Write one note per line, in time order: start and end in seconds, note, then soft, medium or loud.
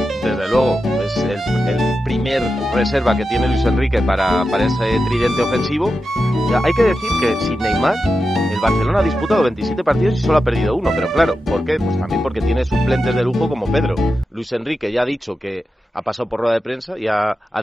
0.00 0.34 D2 medium
0.00 0.11 D5 loud
0.10 0.25 C5 medium
0.22 0.32 D3 medium
0.22 0.32 F#3 medium
0.22 0.32 A3 medium
0.22 0.33 C#4 loud
0.22 0.33 F#4 medium
0.22 0.41 C#5 medium
0.42 0.56 D#5 medium
0.53 1.28 A1 medium
0.53 0.73 D3 medium
0.53 0.73 F#3 medium
0.53 0.73 A3 medium
0.53 0.73 C#4 medium
0.53 0.73 F#4 medium
0.53 0.85 E5 loud
0.83 0.94 D3 medium
0.83 0.95 F#3 medium
0.83 0.95 A3 medium
0.83 0.95 C#4 medium
0.83 0.95 F#4 medium
0.83 1.32 D5 medium
1.15 1.26 D3 medium
1.15 1.26 F#3 medium
1.15 1.26 A3 medium
1.15 1.27 C#4 medium
1.15 1.26 F#4 loud
1.36 1.48 F5 loud
1.46 2.22 B1 medium
1.46 1.64 B2 medium
1.46 1.64 F#3 medium
1.46 1.65 A3 medium
1.46 1.64 D4 medium
1.46 1.64 F#4 medium
1.46 1.77 F#5 medium
1.65 1.78 A3 soft
1.65 1.78 D4 medium
1.65 1.78 F#4 medium
1.78 1.89 B2 medium
1.78 1.89 F#3 medium
1.78 1.89 A3 medium
1.78 1.89 D4 medium
1.78 1.89 F#4 medium
1.78 1.89 A5 loud
2.08 2.19 B2 medium
2.08 2.20 F#3 medium
2.08 2.20 A3 medium
2.08 2.20 D4 medium
2.08 2.20 F#4 medium
2.27 2.57 F5 medium
2.39 3.15 C#2 medium
2.39 2.59 C#3 medium
2.39 2.59 G#3 medium
2.39 2.59 F4 medium
2.43 2.59 B3 medium
2.43 2.59 G#4 medium
2.60 2.73 B3 soft
2.60 2.73 F4 medium
2.60 2.72 G#4 medium
2.60 2.74 D#5 medium
2.72 2.83 C#3 medium
2.72 2.84 G#3 medium
2.72 2.84 B3 medium
2.72 2.83 F4 medium
2.72 2.84 G#4 medium
2.72 3.22 F5 medium
3.06 3.15 C#3 medium
3.06 3.15 G#3 medium
3.06 3.15 B3 medium
3.06 3.15 F4 medium
3.06 3.15 G#4 medium
3.22 3.63 G5 medium
3.34 4.09 C2 medium
3.34 3.53 C3 medium
3.34 3.53 G3 medium
3.34 3.53 B3 medium
3.34 3.53 E4 medium
3.34 3.52 G4 medium
3.53 3.64 B3 soft
3.53 3.64 E4 soft
3.53 3.65 G4 medium
3.65 3.76 C3 medium
3.65 3.76 G3 medium
3.65 3.76 B3 medium
3.65 3.76 E4 medium
3.65 3.76 G4 medium
3.96 4.07 C3 medium
3.96 4.07 G3 medium
3.96 4.08 B3 medium
3.96 4.08 E4 medium
3.96 4.08 G4 medium
4.17 4.45 B5 loud
4.28 4.53 D2 medium
4.28 4.46 D3 medium
4.28 4.46 A3 medium
4.28 4.47 C4 medium
4.28 4.47 F#4 medium
4.28 4.46 A4 medium
4.48 4.58 C4 soft
4.48 4.58 F#4 medium
4.48 4.59 A4 medium
4.48 4.64 A5 medium
4.59 4.86 B1 medium
4.59 4.70 D3 medium
4.59 4.70 A3 medium
4.59 4.70 C4 medium
4.59 4.70 F#4 medium
4.59 4.71 A4 medium
4.59 5.14 B5 medium
4.90 5.17 A1 medium
4.90 5.01 D3 medium
4.90 5.02 A3 medium
4.90 5.02 C4 medium
4.90 5.02 F#4 medium
4.90 5.02 A4 medium
5.12 5.55 D6 loud
5.21 5.97 G1 medium
5.21 5.40 D3 medium
5.21 5.40 F#3 medium
5.21 5.41 B3 medium
5.21 5.41 D4 medium
5.21 5.39 G4 medium
5.41 5.53 B3 soft
5.41 5.53 D4 soft
5.41 5.53 G4 medium
5.54 5.65 D3 medium
5.54 5.65 F#3 medium
5.54 5.65 B3 medium
5.54 5.65 D4 medium
5.54 5.65 G4 medium
5.85 5.96 D3 medium
5.85 5.96 F#3 medium
5.85 5.96 B3 medium
5.85 5.96 D4 medium
5.85 5.96 G4 medium
6.04 6.33 C#6 medium
6.16 6.91 B1 medium
6.16 6.34 B2 medium
6.16 6.34 F#3 medium
6.16 6.34 A3 medium
6.16 6.33 D#4 medium
6.16 6.33 F#4 medium
6.34 6.46 A3 soft
6.34 6.46 D#4 medium
6.34 6.47 F#4 medium
6.34 6.50 B5 loud
6.46 6.57 B2 medium
6.46 6.58 F#3 medium
6.46 6.58 A3 medium
6.46 6.58 D#4 medium
6.46 6.58 F#4 medium
6.46 6.98 C#6 medium
6.78 6.89 B2 medium
6.78 6.89 F#3 medium
6.78 6.89 A3 medium
6.78 6.90 D#4 loud
6.78 6.90 F#4 medium
6.99 7.39 D6 loud
7.09 7.35 E2 medium
7.09 7.27 E3 medium
7.09 7.27 B3 medium
7.09 7.27 D4 medium
7.09 7.26 G4 medium
7.27 7.39 B3 soft
7.27 7.39 D4 medium
7.27 7.40 G4 medium
7.40 7.68 D2 medium
7.40 7.51 E3 medium
7.40 7.51 B3 medium
7.40 7.51 D4 medium
7.40 7.52 G4 medium
7.61 7.77 F#5 loud
7.71 7.98 E2 medium
7.71 7.83 E3 medium
7.71 7.83 B3 medium
7.71 7.83 D4 loud
7.71 7.83 G4 loud
7.76 7.92 G5 medium
7.92 8.07 F#5 medium
8.03 8.53 F#2 medium
8.03 8.22 C#3 medium
8.03 8.22 E3 medium
8.03 8.22 A#3 medium
8.03 8.22 C#4 medium
8.03 8.21 F#4 medium
8.03 8.22 E5 medium
8.22 8.34 A#3 soft
8.22 8.34 C#4 medium
8.22 8.34 F#4 medium
8.22 8.37 G5 loud
8.34 8.45 C#3 medium
8.34 8.46 E3 medium
8.34 8.46 A#3 medium
8.34 8.46 C#4 medium
8.34 8.46 F#4 medium
8.34 8.56 A#5 medium
8.55 8.66 B5 loud
8.65 8.91 A1 medium
8.65 8.77 C#3 medium
8.65 8.77 E3 medium
8.65 8.77 A3 medium
8.65 8.77 C#4 medium
8.65 8.78 G4 loud
8.65 8.78 C#6 medium
8.97 9.72 D2 medium
8.97 9.17 D3 medium
8.97 9.17 F#3 medium
8.97 9.18 A3 medium
8.97 9.18 C#4 medium
8.97 9.18 F#4 medium
8.97 9.16 D5 medium
9.16 9.45 C#5 medium
9.30 9.40 D3 medium
9.30 9.40 F#3 medium
9.30 9.40 A3 medium
9.30 9.40 C#4 medium
9.30 9.40 F#4 medium
9.61 9.71 D3 medium
9.61 9.71 F#3 medium
9.61 9.71 A3 medium
9.61 9.71 C#4 medium
9.61 9.71 F#4 medium
9.91 10.66 B1 medium
9.91 10.12 B2 medium
9.91 10.11 F#3 medium
9.91 10.12 A3 medium
9.91 10.12 D#4 medium
9.91 10.12 F#4 medium
10.23 10.33 B2 medium
10.23 10.34 F#3 medium
10.23 10.34 A3 medium
10.23 10.34 D#4 medium
10.23 10.34 F#4 medium
10.55 10.65 B2 medium
10.55 10.65 F#3 medium
10.55 10.65 A3 medium
10.55 10.65 D#4 medium
10.55 10.65 F#4 loud
10.84 11.10 E2 medium
10.84 11.04 E3 medium
10.84 11.05 B3 medium
10.84 11.05 D4 medium
10.84 11.05 G4 medium
10.84 11.03 E5 loud
11.03 11.32 D5 medium
11.16 11.43 D2 medium
11.16 11.27 E3 medium
11.16 11.27 B3 medium
11.16 11.27 D4 medium
11.16 11.27 G4 medium
11.46 11.74 E2 medium
11.46 11.57 E3 medium
11.46 11.58 B3 loud
11.46 11.58 D4 medium
11.46 11.58 G4 medium
11.78 12.04 F#2 medium
11.78 11.99 C#3 medium
11.78 11.99 E3 medium
11.78 11.99 A#3 medium
11.78 11.99 C#4 medium
11.78 11.99 F#4 medium
12.09 12.36 D2 medium
12.09 12.21 C#3 medium
12.09 12.20 E3 medium
12.09 12.21 A#3 medium
12.09 12.21 C#4 medium
12.09 12.21 F#4 medium
12.40 12.67 C#2 medium
12.40 12.51 C#3 medium
12.40 12.51 E3 medium
12.40 12.51 A#3 medium
12.40 12.52 C#4 medium
12.40 12.52 F#4 medium
12.71 13.47 B1 medium
12.71 12.92 B2 medium
12.71 12.92 F#3 medium
12.71 12.92 A3 medium
12.71 12.92 D4 medium
12.71 12.92 F#4 medium
12.71 12.90 A5 loud
12.90 13.20 F#5 medium
13.03 13.14 B2 medium
13.03 13.14 F#3 medium
13.03 13.14 A3 medium
13.03 13.14 D4 medium
13.03 13.14 F#4 medium
13.33 13.45 B2 medium
13.33 13.45 F#3 medium
13.33 13.45 A3 medium
13.33 13.45 D4 medium
13.33 13.45 F#4 medium
13.65 13.91 A1 medium
13.65 13.85 E3 medium
13.65 13.85 G3 medium
13.65 13.86 C#4 medium
13.65 13.86 E4 medium
13.65 13.86 A4 medium
13.97 14.23 B1 medium
13.97 14.08 E3 medium
13.97 14.08 G3 medium
13.97 14.08 C#4 medium
13.97 14.08 E4 medium
13.97 14.08 A4 medium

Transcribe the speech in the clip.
Desde luego, es el, el primer reserva que tiene Luis Enrique para, para ese tridente ofensivo. Eh, Hay que decir que sin Neymar, el Barcelona ha disputado 27 partidos y solo ha perdido uno. Pero claro, ¿por qué? Pues también porque tiene suplentes de lujo como Pedro. Luis Enrique ya ha dicho que ha pasado por rueda de prensa y ha, ha